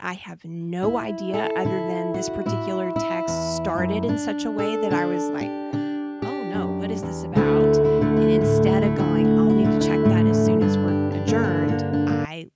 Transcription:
0.83 1.58 D2 medium
0.83 1.65 E4 medium
1.34 2.14 A4 soft
1.65 2.40 D3 soft
1.65 2.45 E4 soft
2.14 2.95 F#4 soft
2.46 3.21 A2 medium
2.46 2.95 E4 medium
2.96 4.09 E4 medium
3.28 3.77 E2 soft
3.78 4.08 F#2 soft
4.08 4.84 G2 medium
4.08 4.90 D4 medium
4.59 5.40 A4 soft
4.91 5.66 D3 medium
4.91 5.72 D4 medium
5.41 6.21 G4 medium
5.73 6.48 D3 medium
5.73 7.32 D4 medium
6.22 7.32 G4 medium
6.54 7.02 F#2 medium
7.03 7.35 E2 medium
7.35 8.97 D2 medium
7.35 8.00 D3 medium
7.35 8.01 A3 medium
7.35 7.83 E4 medium
7.35 7.59 F#4 medium
7.60 9.24 F#4 medium
7.85 8.15 E4 soft
8.01 9.63 D3 medium
8.01 8.40 A3 soft
8.16 8.65 E4 medium
8.41 9.64 A2 medium
8.41 8.81 A3 medium
8.66 8.98 E4 medium
8.82 9.64 A3 soft
8.98 10.29 D2 medium
8.98 9.48 E4 medium
9.25 10.59 F#4 soft
9.50 9.80 E4 medium
9.64 11.26 D3 medium
9.64 10.04 A3 medium
9.81 10.58 E4 medium
10.05 10.62 A2 medium
10.05 10.58 A3 medium
10.30 10.45 E2 medium
10.45 10.61 F#2 medium
10.61 12.24 G2 medium
10.61 11.11 D4 medium
10.88 12.25 G4 medium
11.12 11.43 D4 medium
11.28 11.66 D3 medium
11.28 11.68 A#3 medium
11.44 11.92 D4 medium
11.68 12.25 D3 medium
11.68 12.08 A#3 medium
11.93 12.24 D4 medium
12.09 12.25 A#3 medium

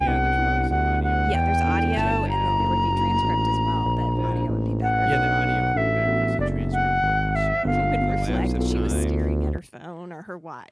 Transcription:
0.06 0.67 C2 loud
0.06 0.30 B3 medium
0.06 0.30 D4 medium
0.06 0.31 E4 medium
0.06 0.31 G4 medium
0.06 0.70 F#5 loud
0.37 1.23 B3 medium
0.37 1.24 D4 medium
0.37 1.24 E4 medium
0.37 1.24 G4 medium
0.71 1.30 D2 medium
0.71 1.00 F#5 medium
1.03 1.35 F#5 medium
1.34 1.93 E2 medium
1.34 1.98 G5 medium
1.63 2.26 B3 medium
1.63 2.26 D4 medium
1.63 1.73 D#4 soft
1.63 2.27 A4 medium
1.71 2.30 E4 medium
1.96 2.56 G1 loud
1.96 2.28 A5 medium
2.29 4.45 A#5 loud
2.57 3.19 F#1 loud
2.57 2.82 A#3 medium
2.57 2.83 D4 medium
2.57 2.83 E4 medium
2.57 2.83 A4 medium
2.90 3.76 A#3 medium
2.90 3.77 D4 medium
2.90 3.77 E4 medium
2.90 3.77 F#4 medium
3.23 3.82 A1 medium
3.86 4.45 A#1 loud
4.16 4.78 A#3 medium
4.16 4.79 D4 medium
4.16 4.79 E4 medium
4.16 4.80 C5 medium
4.49 5.09 A1 medium
4.83 5.79 F#5 loud
5.11 5.72 B1 loud
5.11 5.55 C#4 medium
5.11 5.56 D4 medium
5.11 5.56 F#4 medium
5.11 5.56 A4 medium
5.75 6.35 A1 medium
5.75 5.99 C#4 medium
5.75 5.99 D4 medium
5.75 5.99 F#4 medium
5.75 6.00 A4 medium
5.75 6.39 E5 medium
6.06 6.92 B3 medium
6.06 6.92 D4 medium
6.06 6.93 F#4 medium
6.06 6.93 A4 medium
6.38 6.98 F#1 medium
6.38 6.47 D5 medium
6.73 7.37 F#5 medium
7.02 7.51 G#1 loud
7.35 7.65 E5 medium
7.54 7.58 G#1 soft
7.63 8.25 G1 loud
7.63 8.08 B3 medium
7.63 8.08 D4 medium
7.63 8.09 F4 medium
7.63 8.09 A4 medium
7.63 8.24 F5 medium
8.27 8.88 B1 medium
8.27 8.51 B3 medium
8.27 8.51 E4 medium
8.27 8.52 F4 medium
8.27 8.52 B4 medium
8.58 9.45 B3 medium
8.58 9.45 E4 medium
8.58 9.46 F4 medium
8.58 9.46 A4 loud
8.91 9.51 D2 loud
9.55 9.59 C#2 medium

